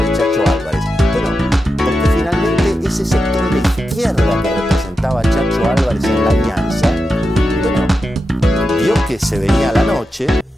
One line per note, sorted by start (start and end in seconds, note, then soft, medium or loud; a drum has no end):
0.00 0.15 A1 loud
0.00 0.14 E4 loud
0.00 0.14 G#4 medium
0.00 0.14 B4 medium
0.00 0.15 C#5 loud
0.07 closed hi-hat medium
0.19 0.54 E4 medium
0.19 0.55 G#4 medium
0.19 0.55 B4 medium
0.19 0.55 C#5 loud
0.19 closed hi-hat medium
0.33 closed hi-hat soft
0.46 kick loud
0.46 snare loud
0.46 clap medium
0.46 closed hi-hat loud
0.59 0.72 F#5 medium
0.59 0.72 A5 medium
0.59 closed hi-hat soft
0.73 0.95 G#1 loud
0.73 0.85 G#5 medium
0.73 0.85 B5 medium
0.73 closed hi-hat medium
0.86 1.12 E5 medium
0.86 1.11 G#5 medium
0.86 closed hi-hat medium
0.99 1.32 A1 loud
0.99 1.46 E4 medium
0.99 1.46 G4 medium
0.99 1.46 B4 medium
0.99 1.46 C#5 loud
0.99 kick loud
0.99 closed hi-hat loud
1.13 closed hi-hat soft
1.26 closed hi-hat medium
1.39 1.50 B1 medium
1.39 closed hi-hat medium
1.52 kick loud
1.52 snare loud
1.52 clap medium
1.52 closed hi-hat loud
1.65 1.77 C#2 medium
1.65 closed hi-hat medium
1.78 2.23 D2 loud
1.78 2.21 E4 loud
1.78 2.21 F#4 medium
1.78 2.21 A4 medium
1.78 2.22 C#5 loud
1.78 closed hi-hat medium
1.92 closed hi-hat medium
2.05 kick loud
2.05 closed hi-hat medium
2.19 closed hi-hat medium
2.32 2.54 A1 medium
2.32 2.67 E4 medium
2.32 2.67 F#4 medium
2.32 2.67 A4 medium
2.32 2.67 C#5 loud
2.32 closed hi-hat medium
2.46 closed hi-hat soft
2.58 2.81 E2 medium
2.58 kick loud
2.58 snare loud
2.58 clap medium
2.58 closed hi-hat loud
2.72 closed hi-hat soft
2.85 3.07 A1 medium
2.85 open hi-hat medium
2.98 closed hi-hat medium
3.11 3.45 B1 loud
3.11 3.58 D4 medium
3.11 3.58 F#4 medium
3.11 3.58 A4 medium
3.11 3.59 C#5 loud
3.11 kick loud
3.11 closed hi-hat loud
3.11 muted conga soft
3.11 low conga medium
3.25 closed hi-hat soft
3.39 closed hi-hat medium
3.50 3.63 B1 medium
3.50 closed hi-hat medium
3.50 high conga medium
3.65 kick loud
3.65 snare loud
3.65 clap loud
3.65 closed hi-hat loud
3.77 3.89 B2 medium
3.77 closed hi-hat medium
3.77 muted conga soft
3.77 high conga medium
3.91 closed hi-hat medium
3.91 high conga medium
3.91 low conga medium
4.05 4.16 B1 medium
4.05 closed hi-hat soft
4.17 4.40 A1 medium
4.17 4.39 E4 medium
4.17 4.39 G#4 medium
4.17 4.39 B4 medium
4.17 4.39 C#5 loud
4.17 kick loud
4.17 closed hi-hat medium
4.17 muted conga soft
4.17 high conga medium
4.32 closed hi-hat medium
4.32 muted conga soft
4.44 4.79 E4 medium
4.44 4.79 G#4 medium
4.44 4.79 B4 medium
4.44 4.80 E5 loud
4.44 closed hi-hat medium
4.44 high conga medium
4.57 closed hi-hat soft
4.57 high conga medium
4.71 kick loud
4.71 snare medium
4.71 clap medium
4.71 closed hi-hat loud
4.84 closed hi-hat soft
4.84 muted conga soft
4.97 5.20 G#1 medium
4.97 closed hi-hat medium
5.10 closed hi-hat medium
5.10 low conga medium
5.24 5.57 A1 loud
5.24 5.71 E4 medium
5.24 5.71 G4 medium
5.24 5.71 B4 medium
5.24 5.71 C#5 loud
5.24 kick loud
5.24 closed hi-hat loud
5.24 muted conga soft
5.24 low conga medium
5.38 closed hi-hat soft
5.51 closed hi-hat medium
5.63 5.75 B1 medium
5.63 closed hi-hat medium
5.63 high conga medium
5.77 kick loud
5.77 snare loud
5.77 clap medium
5.77 closed hi-hat medium
5.77 muted conga soft
5.90 6.01 C#2 medium
5.90 closed hi-hat medium
5.90 muted conga soft
5.90 high conga medium
6.03 6.48 D2 loud
6.03 6.46 E4 medium
6.03 6.46 F#4 medium
6.03 6.46 A4 medium
6.03 6.46 C#5 loud
6.03 closed hi-hat medium
6.03 high conga medium
6.03 low conga medium
6.17 closed hi-hat medium
6.30 kick loud
6.30 closed hi-hat medium
6.30 muted conga soft
6.30 high conga medium
6.44 closed hi-hat medium
6.44 muted conga soft
6.56 6.79 A1 medium
6.56 6.70 E5 medium
6.56 6.69 G#5 medium
6.56 closed hi-hat medium
6.56 high conga medium
6.70 6.83 D5 medium
6.70 6.83 F#5 medium
6.70 closed hi-hat soft
6.70 high conga medium
6.83 7.05 E2 medium
6.83 7.08 C#5 medium
6.83 7.08 E5 medium
6.83 kick loud
6.83 snare medium
6.83 clap medium
6.83 closed hi-hat loud
6.96 closed hi-hat soft
6.96 muted conga soft
7.10 7.32 A1 medium
7.10 7.22 A4 medium
7.10 7.22 C#5 medium
7.10 closed hi-hat medium
7.23 7.35 F#4 medium
7.23 7.35 A4 medium
7.23 closed hi-hat medium
7.23 low conga medium
7.36 7.70 B1 loud
7.36 7.83 D4 loud
7.36 7.83 F#4 medium
7.36 7.83 A4 medium
7.36 7.83 C#5 loud
7.36 kick loud
7.36 closed hi-hat loud
7.36 low conga medium
7.50 closed hi-hat medium
7.50 muted conga soft
7.63 closed hi-hat medium
7.75 7.87 B1 medium
7.75 closed hi-hat medium
7.75 high conga medium
7.89 muted slap bass stroke soft
7.89 kick loud
7.89 snare loud
7.89 clap loud
7.89 closed hi-hat medium
8.02 8.14 B2 medium
8.02 closed hi-hat medium
8.02 muted conga soft
8.02 high conga medium
8.16 closed hi-hat medium
8.16 high conga medium
8.16 low conga medium
8.29 8.40 B1 medium
8.29 closed hi-hat medium
8.42 8.65 A1 loud
8.42 8.64 E4 loud
8.42 8.64 G#4 medium
8.42 8.64 B4 medium
8.42 8.64 C#5 loud
8.42 kick loud
8.42 closed hi-hat medium
8.42 muted conga soft
8.42 high conga medium
8.56 closed hi-hat medium
8.56 muted conga soft
8.69 9.04 E4 medium
8.69 9.04 G#4 medium
8.69 9.04 B4 medium
8.69 9.04 C#5 loud
8.69 closed hi-hat medium
8.69 high conga soft
8.82 closed hi-hat soft
8.82 high conga medium
8.96 kick loud
8.96 snare loud
8.96 clap medium
8.96 closed hi-hat loud
9.09 closed hi-hat soft
9.09 muted conga soft
9.22 9.44 G#1 loud
9.22 closed hi-hat medium
9.35 closed hi-hat medium
9.35 low conga medium
9.48 9.67 A1 loud
9.48 9.66 E4 loud
9.48 9.67 G4 loud
9.48 9.67 C#5 loud
9.48 kick loud
9.48 snare loud
9.48 crash medium
9.75 9.93 A1 loud
9.75 9.93 E4 loud
9.75 9.93 G4 loud
9.75 9.94 C#5 loud
9.75 kick loud
9.75 snare loud
10.28 10.41 D2 loud
10.28 10.41 E4 loud
10.28 10.41 F#4 loud
10.28 10.41 A4 loud
10.28 10.41 C#5 loud
10.28 kick loud
10.28 snare loud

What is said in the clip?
de Chacho Álvarez? Bueno, porque finalmente ese sector de izquierda que representaba Chacho Álvarez en la alianza, y bueno, vio que se venía la noche,